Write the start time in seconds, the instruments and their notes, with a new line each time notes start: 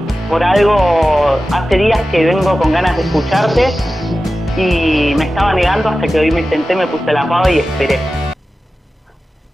0.08 picked electric bass A1, distorted electric guitar A2 E3 A3, overdriven electric guitar C#4 E4, kick, closed hi-hat
0.31 picked electric bass A1, distorted electric guitar A2 E3
0.54 picked electric bass A1, distorted electric guitar A2 E3, snare, closed hi-hat
0.77 distorted electric guitar A2 E3 A3, kick
1.01 picked electric bass E1, distorted electric guitar E2 B2 E3, overdriven electric guitar G#3 B3 E4, kick, closed hi-hat
1.16 snare
1.24 picked electric bass B1, distorted electric guitar E2 B2 E3
1.47 picked electric bass B1, distorted electric guitar E2 B2, snare, closed hi-hat
1.70 picked electric bass E1, distorted electric guitar E2 B2, kick
1.92 picked electric bass D2, distorted electric guitar D3 A3 D4, overdriven electric guitar F#4, kick, closed hi-hat
2.15 picked electric bass D2, distorted electric guitar D3 A3
2.31 snare
2.39 picked electric bass D2, distorted electric guitar D3 A3, snare, closed hi-hat
2.61 picked electric bass B1, distorted electric guitar D3 A3 D4, kick
2.84 picked electric bass C2, distorted electric guitar C3 E3 G3, overdriven electric guitar C4 E4, kick, closed hi-hat
3.00 snare
3.07 picked electric bass C2, distorted electric guitar C3 E3 G3
3.31 distorted electric guitar C3 E3, picked electric bass C3, snare, closed hi-hat
3.54 picked electric bass E2, distorted electric guitar C3 E3, kick
3.77 picked electric bass A1, distorted electric guitar A2 E3 A3, overdriven electric guitar C#4 E4, electric slide guitar F#5, kick, closed hi-hat
4.01 picked electric bass A1, distorted electric guitar A2 E3
4.24 picked electric bass A1, distorted electric guitar A2 E3, electric slide guitar E5, snare, closed hi-hat
4.48 distorted electric guitar A2 E3 A3, electric slide guitar F#5, kick
4.69 picked electric bass E1, distorted electric guitar E2 B2 E3, overdriven electric guitar G#3 B3 E4, electric slide guitar E5, kick, closed hi-hat
4.92 picked electric bass B1, distorted electric guitar E2 B2 E3, electric slide guitar C#5
5.16 picked electric bass B1, distorted electric guitar E2 B2, electric slide guitar B4, snare, closed hi-hat
5.38 picked electric bass E1, distorted electric guitar E2 B2, electric slide guitar A4, kick
5.61 picked electric bass D2, distorted electric guitar D3 A3 D4, overdriven electric guitar F#4, kick, closed hi-hat
5.84 picked electric bass D2, distorted electric guitar D3 A3
6.06 picked electric bass D2, distorted electric guitar D3 A3, snare, closed hi-hat
6.30 picked electric bass D#2, distorted electric guitar D3 A3 D4, kick
6.52 distorted electric guitar E2 B2 E3, overdriven electric guitar G#3 B3
6.57 overdriven electric guitar E4
6.75 distorted electric guitar E2 B2 E3
6.99 distorted electric guitar E2 B2
7.09 tonewheel organ B3
7.13 tonewheel organ C4 D4
7.17 tonewheel organ E4 F4
7.22 distorted electric guitar E2 B2, tonewheel organ G4 A4
7.28 tonewheel organ B4 C5
7.34 tonewheel organ D5 E5
7.41 distorted electric guitar D3 A3, tonewheel organ D4 F#4 A4 D5 F5, lead electric guitar D5, crash
7.45 picked electric bass D2, distorted electric guitar D4 F#4, kick
7.67 picked electric bass D2, distorted electric guitar A3 D4 F#4, open hi-hat
7.74 lead electric guitar E5
7.88 picked electric bass D2, distorted electric guitar D3 A3 D4 F#4, snare, open hi-hat
8.08 distorted electric guitar F#4, lead electric guitar F#5
8.13 picked electric bass D2, distorted electric guitar A3 D4, open hi-hat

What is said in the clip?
por algo, hace días que vengo con ganas de escucharte y me estaba negando hasta que hoy me senté, me puse la pava y esperé.